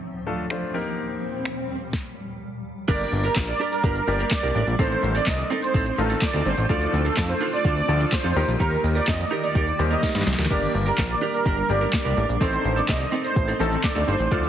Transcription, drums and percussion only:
0.50 finger snap
1.45 finger snap
1.93 kick, snare
2.88 kick, closed hi-hat, crash, shaker
3.00 closed hi-hat, shaker
3.12 open hi-hat, shaker
3.25 closed hi-hat, shaker
3.36 kick, snare, clap, closed hi-hat, tambourine, shaker
3.48 closed hi-hat, shaker
3.60 open hi-hat, shaker
3.72 closed hi-hat, shaker
3.84 kick, closed hi-hat, shaker
3.96 closed hi-hat, shaker
4.07 open hi-hat, shaker
4.19 closed hi-hat, shaker
4.31 kick, snare, clap, closed hi-hat, tambourine, shaker
4.43 closed hi-hat, shaker
4.55 open hi-hat, shaker
4.67 closed hi-hat, shaker
4.79 kick, closed hi-hat, shaker
4.91 closed hi-hat, shaker
5.03 open hi-hat, shaker
5.15 closed hi-hat, shaker
5.26 kick, snare, clap, closed hi-hat, tambourine, shaker
5.38 closed hi-hat, shaker
5.50 open hi-hat, shaker
5.62 closed hi-hat, shaker
5.74 kick, closed hi-hat, shaker
5.86 closed hi-hat, shaker
5.98 open hi-hat, shaker
6.10 closed hi-hat, shaker
6.22 kick, snare, clap, closed hi-hat, tambourine, shaker
6.34 closed hi-hat, shaker
6.46 open hi-hat, shaker
6.58 closed hi-hat, shaker
6.69 kick, closed hi-hat, shaker
6.82 closed hi-hat, shaker
6.93 open hi-hat, shaker
7.06 closed hi-hat, shaker
7.17 kick, snare, clap, closed hi-hat, tambourine, shaker
7.29 closed hi-hat, shaker
7.41 open hi-hat, shaker
7.53 closed hi-hat, shaker
7.65 kick, closed hi-hat, shaker
7.77 closed hi-hat, shaker
7.88 open hi-hat, shaker
8.00 closed hi-hat, shaker
8.12 kick, snare, clap, closed hi-hat, tambourine, shaker
8.24 closed hi-hat, shaker
8.36 open hi-hat, shaker
8.48 closed hi-hat, shaker
8.60 kick, closed hi-hat, shaker
8.72 closed hi-hat, shaker
8.84 open hi-hat, shaker
8.96 closed hi-hat, shaker
9.08 kick, snare, clap, closed hi-hat, tambourine, shaker
9.20 closed hi-hat, shaker
9.32 open hi-hat, shaker
9.43 closed hi-hat, shaker
9.55 kick, closed hi-hat, shaker
9.67 closed hi-hat, shaker
9.79 open hi-hat, shaker
9.91 closed hi-hat, shaker
10.03 kick, snare, closed hi-hat, tambourine, shaker
10.09 snare
10.15 snare, closed hi-hat, shaker
10.21 snare
10.27 snare, open hi-hat, shaker
10.33 snare
10.39 snare, closed hi-hat, shaker
10.45 snare
10.50 kick, crash
10.63 closed hi-hat, shaker
10.74 open hi-hat, shaker
10.87 closed hi-hat, shaker
10.98 kick, snare, clap, closed hi-hat, tambourine, shaker
11.10 closed hi-hat, shaker
11.22 open hi-hat, shaker
11.34 closed hi-hat, shaker
11.46 kick, closed hi-hat, shaker
11.58 closed hi-hat, shaker
11.69 open hi-hat, shaker
11.81 closed hi-hat, shaker
11.93 kick, snare, clap, closed hi-hat, tambourine, shaker
12.05 closed hi-hat, shaker
12.17 open hi-hat, shaker
12.29 closed hi-hat, shaker
12.41 kick, closed hi-hat, shaker
12.53 closed hi-hat, shaker
12.65 open hi-hat, shaker
12.77 closed hi-hat, shaker
12.88 kick, snare, clap, closed hi-hat, tambourine, shaker
13.01 closed hi-hat, shaker
13.13 open hi-hat, shaker
13.24 closed hi-hat, shaker
13.36 kick, closed hi-hat, shaker
13.48 closed hi-hat, shaker
13.60 open hi-hat, shaker
13.72 closed hi-hat, shaker
13.84 kick, snare, clap, closed hi-hat, tambourine, shaker
13.96 closed hi-hat, shaker
14.08 open hi-hat, shaker
14.20 closed hi-hat, shaker
14.31 kick, closed hi-hat, shaker
14.44 closed hi-hat, shaker

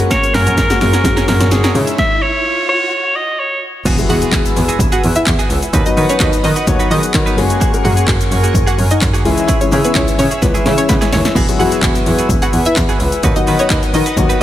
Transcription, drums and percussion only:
0.00 closed hi-hat
0.11 kick, snare, closed hi-hat, shaker
0.23 closed hi-hat, shaker
0.34 snare, open hi-hat, shaker
0.47 closed hi-hat, shaker
0.58 kick, snare, closed hi-hat, shaker
0.70 snare, closed hi-hat, shaker
0.81 snare, open hi-hat, shaker
0.93 snare, closed hi-hat, shaker
1.04 kick, snare, closed hi-hat, shaker
1.17 snare, closed hi-hat, shaker
1.28 snare, open hi-hat, shaker
1.40 snare, closed hi-hat, shaker
1.51 snare, closed hi-hat, shaker
1.64 snare, closed hi-hat, shaker
1.75 open hi-hat, shaker
1.87 closed hi-hat, shaker
1.98 kick, snare
3.86 kick, closed hi-hat, crash, shaker
3.98 closed hi-hat, shaker
4.10 open hi-hat, shaker
4.22 closed hi-hat, shaker
4.33 kick, clap, closed hi-hat, shaker
4.46 closed hi-hat, shaker
4.57 open hi-hat, shaker
4.69 closed hi-hat, shaker
4.80 kick, closed hi-hat, shaker
4.92 closed hi-hat, shaker
5.04 open hi-hat, shaker
5.16 closed hi-hat, shaker
5.26 kick, clap, closed hi-hat, shaker
5.39 closed hi-hat, shaker
5.50 open hi-hat, shaker
5.62 closed hi-hat, shaker
5.74 kick, closed hi-hat, shaker
5.86 closed hi-hat, shaker
5.97 open hi-hat, shaker
6.09 closed hi-hat, shaker
6.20 kick, clap, closed hi-hat, shaker
6.33 closed hi-hat, shaker
6.44 open hi-hat, shaker
6.56 closed hi-hat, shaker
6.67 kick, closed hi-hat, shaker
6.80 closed hi-hat, shaker
6.91 open hi-hat, shaker
7.03 closed hi-hat, shaker
7.14 kick, clap, closed hi-hat, shaker
7.26 closed hi-hat, shaker
7.38 open hi-hat, shaker
7.50 closed hi-hat, shaker
7.61 kick, closed hi-hat, shaker
7.74 closed hi-hat, shaker
7.85 open hi-hat, shaker
7.97 closed hi-hat, shaker
8.08 kick, clap, closed hi-hat, shaker
8.21 closed hi-hat, shaker
8.32 open hi-hat, shaker
8.44 closed hi-hat, shaker
8.55 kick, closed hi-hat, shaker
8.67 closed hi-hat, shaker
8.79 open hi-hat, shaker
8.91 closed hi-hat, shaker
9.01 kick, clap, closed hi-hat, shaker
9.14 closed hi-hat, shaker
9.25 open hi-hat, shaker
9.37 closed hi-hat, shaker
9.49 kick, closed hi-hat, shaker
9.61 closed hi-hat, shaker
9.72 open hi-hat, shaker
9.84 closed hi-hat, shaker
9.95 kick, clap, closed hi-hat, shaker
10.08 closed hi-hat, shaker
10.19 open hi-hat, shaker
10.31 closed hi-hat, shaker
10.42 kick, snare, closed hi-hat, shaker
10.55 closed hi-hat, shaker
10.66 snare, open hi-hat, shaker
10.78 closed hi-hat, shaker
10.89 kick, snare, closed hi-hat, shaker
11.02 snare, closed hi-hat, shaker
11.13 snare, open hi-hat, shaker
11.25 snare, closed hi-hat, shaker
11.36 kick, crash, shaker
11.48 closed hi-hat, shaker
11.60 open hi-hat, shaker
11.72 closed hi-hat, shaker
11.83 kick, clap, closed hi-hat, shaker
11.95 closed hi-hat, shaker
12.06 open hi-hat, shaker
12.18 closed hi-hat, shaker
12.30 kick, closed hi-hat, shaker
12.42 closed hi-hat, shaker
12.53 open hi-hat, shaker
12.65 closed hi-hat, shaker
12.76 kick, clap, closed hi-hat, shaker
12.89 closed hi-hat, shaker
13.00 open hi-hat, shaker
13.12 closed hi-hat, shaker
13.23 kick, closed hi-hat, shaker
13.36 closed hi-hat, shaker
13.47 open hi-hat, shaker
13.59 closed hi-hat, shaker
13.70 kick, clap, closed hi-hat, shaker
13.83 closed hi-hat, shaker
13.94 open hi-hat, shaker
14.06 closed hi-hat, shaker
14.17 kick, closed hi-hat, shaker
14.30 closed hi-hat, shaker

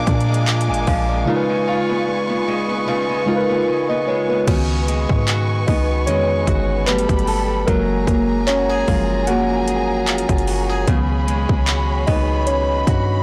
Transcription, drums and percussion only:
0.07 kick, closed hi-hat
0.21 closed hi-hat
0.34 closed hi-hat
0.47 clap, closed hi-hat
0.61 closed hi-hat
0.74 closed hi-hat
0.87 kick, open hi-hat
4.48 kick, closed hi-hat, crash
4.88 closed hi-hat
5.09 kick
5.28 clap, closed hi-hat
5.68 kick, open hi-hat
6.07 closed hi-hat
6.47 kick, closed hi-hat
6.87 clap, closed hi-hat
6.98 closed hi-hat
7.09 kick, closed hi-hat
7.19 closed hi-hat
7.27 open hi-hat
7.68 kick, closed hi-hat
8.07 kick, closed hi-hat
8.48 clap, closed hi-hat
8.88 kick, open hi-hat
9.27 closed hi-hat
9.68 closed hi-hat
10.07 clap, closed hi-hat
10.18 closed hi-hat
10.29 kick, closed hi-hat
10.38 closed hi-hat
10.47 open hi-hat
10.87 kick, closed hi-hat
11.28 closed hi-hat
11.49 kick
11.67 clap, closed hi-hat
12.07 kick, open hi-hat
12.47 closed hi-hat
12.87 kick, closed hi-hat

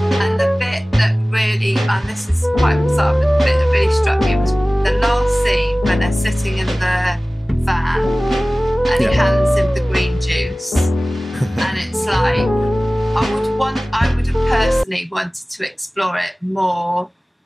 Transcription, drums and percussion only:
0.11 snare, hi-hat pedal
0.93 brush sweep, snare
1.76 snare, hi-hat pedal
2.57 brush sweep, snare
3.40 snare, hi-hat pedal
4.21 brush sweep, snare
5.03 snare, hi-hat pedal
5.86 brush sweep, snare
6.67 snare, hi-hat pedal
7.49 brush sweep
8.31 snare, hi-hat pedal
8.85 snare
9.13 brush sweep
9.95 snare, hi-hat pedal
10.76 brush sweep, snare
11.58 snare, hi-hat pedal
12.13 snare
12.40 brush sweep
13.22 snare, hi-hat pedal
13.75 snare
14.03 brush sweep, snare

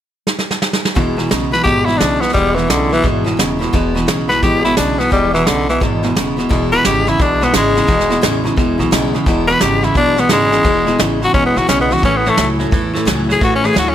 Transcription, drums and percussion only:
0.27 snare
0.39 snare
0.51 snare
0.62 snare
0.73 snare
0.85 snare
0.96 kick, snare
1.19 snare
1.31 snare, hi-hat pedal
1.53 snare
1.66 kick, snare
1.88 snare
2.00 snare, hi-hat pedal
2.22 snare
2.28 snare
2.35 kick, snare
2.57 snare
2.70 snare, hi-hat pedal
2.92 snare
3.04 kick, snare
3.26 snare
3.39 snare, hi-hat pedal
3.61 snare
3.74 kick, snare
3.96 snare
4.08 snare, hi-hat pedal
4.30 snare
4.42 kick, snare
4.65 snare
4.77 snare, hi-hat pedal
4.99 snare
5.12 kick, snare
5.34 snare
5.47 snare, hi-hat pedal
5.69 snare
5.81 kick, snare
6.03 snare
6.16 snare, hi-hat pedal
6.38 snare
6.51 kick, snare
6.72 snare
6.85 snare, hi-hat pedal
7.07 snare
7.20 kick, snare
7.42 snare
7.54 snare, hi-hat pedal
7.76 snare
7.89 kick, snare
8.00 snare
8.10 snare
8.23 snare, hi-hat pedal
8.45 snare
8.58 kick, snare
8.80 snare
8.92 snare, hi-hat pedal
9.14 snare
9.26 kick, snare
9.48 snare
9.61 snare, hi-hat pedal
9.82 snare
9.95 kick, snare
10.17 snare
10.29 snare, hi-hat pedal
10.52 snare
10.64 kick, snare
10.87 snare
10.99 snare, hi-hat pedal
11.22 snare
11.34 kick, snare
11.56 snare
11.69 snare, hi-hat pedal
11.91 snare
11.97 snare
12.03 kick, snare
12.26 snare
12.37 snare, hi-hat pedal
12.60 snare
12.72 kick, snare
12.95 snare
13.07 snare, hi-hat pedal
13.30 snare
13.41 kick, snare
13.63 snare
13.76 snare, hi-hat pedal

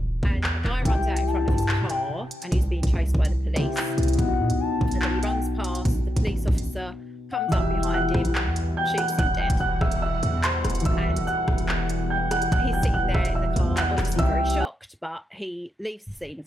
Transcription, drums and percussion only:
0.23 kick
0.44 clap
0.64 clap
0.85 kick, closed hi-hat
1.17 closed hi-hat
1.48 kick
1.58 closed hi-hat
1.69 clap
1.90 closed hi-hat
2.31 closed hi-hat
2.42 closed hi-hat
2.52 kick, closed hi-hat
2.83 kick, closed hi-hat
3.14 kick
3.25 closed hi-hat
3.56 closed hi-hat
3.77 clap, closed hi-hat
3.98 closed hi-hat
4.03 closed hi-hat
4.08 closed hi-hat
4.13 closed hi-hat
4.19 kick, closed hi-hat
4.50 closed hi-hat
4.81 kick
4.91 closed hi-hat
5.02 clap
5.23 closed hi-hat
5.64 closed hi-hat
5.75 closed hi-hat
5.85 kick, closed hi-hat
6.16 kick, closed hi-hat
6.48 kick
6.58 closed hi-hat
7.52 kick, closed hi-hat
7.83 closed hi-hat
8.14 kick, cross-stick
8.25 closed hi-hat
8.35 clap
8.56 closed hi-hat
8.98 cross-stick, closed hi-hat
9.08 closed hi-hat
9.19 kick, closed hi-hat
9.50 kick, closed hi-hat
9.81 kick, cross-stick
9.92 closed hi-hat
10.23 closed hi-hat
10.44 clap, closed hi-hat
10.64 cross-stick, closed hi-hat
10.70 closed hi-hat
10.75 closed hi-hat
10.80 closed hi-hat
10.85 kick, closed hi-hat
11.16 closed hi-hat
11.48 kick, cross-stick
11.58 closed hi-hat
11.69 clap
11.89 closed hi-hat
12.31 cross-stick, closed hi-hat
12.42 closed hi-hat
12.52 kick, closed hi-hat
12.83 kick, closed hi-hat
13.14 kick, cross-stick
13.25 closed hi-hat
13.56 kick, closed hi-hat
13.77 clap, closed hi-hat
13.98 cross-stick, clap, closed hi-hat
14.05 closed hi-hat
14.12 closed hi-hat
14.19 kick, closed hi-hat
14.50 closed hi-hat

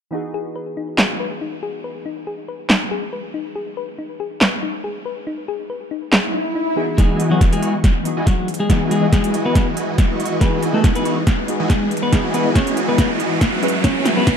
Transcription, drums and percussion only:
0.98 snare, clap
2.70 snare, clap
4.41 snare, clap
6.13 snare, clap
6.98 kick, snare, closed hi-hat
7.20 closed hi-hat
7.41 kick, snare, closed hi-hat
7.53 closed hi-hat
7.63 closed hi-hat
7.84 kick, snare, closed hi-hat
8.05 closed hi-hat
8.27 kick, snare, closed hi-hat
8.48 closed hi-hat
8.54 closed hi-hat
8.70 kick, snare, closed hi-hat
8.91 closed hi-hat
9.13 kick, snare, closed hi-hat
9.24 closed hi-hat
9.34 closed hi-hat
9.55 kick, snare, closed hi-hat
9.77 closed hi-hat
9.98 kick, snare, closed hi-hat
10.20 closed hi-hat
10.26 closed hi-hat
10.41 kick, snare, closed hi-hat
10.63 closed hi-hat
10.84 kick, snare, closed hi-hat
10.95 closed hi-hat
11.05 closed hi-hat
11.27 kick, snare, closed hi-hat
11.48 closed hi-hat
11.70 kick, snare, closed hi-hat
11.91 closed hi-hat
11.97 closed hi-hat
12.13 kick, snare, closed hi-hat
12.34 closed hi-hat
12.55 kick, snare, closed hi-hat
12.67 closed hi-hat
12.77 closed hi-hat
12.98 kick, snare, closed hi-hat
13.20 closed hi-hat
13.41 kick, snare, closed hi-hat
13.63 closed hi-hat
13.68 closed hi-hat
13.84 kick, snare, closed hi-hat
14.05 snare, closed hi-hat
14.27 kick, snare, closed hi-hat

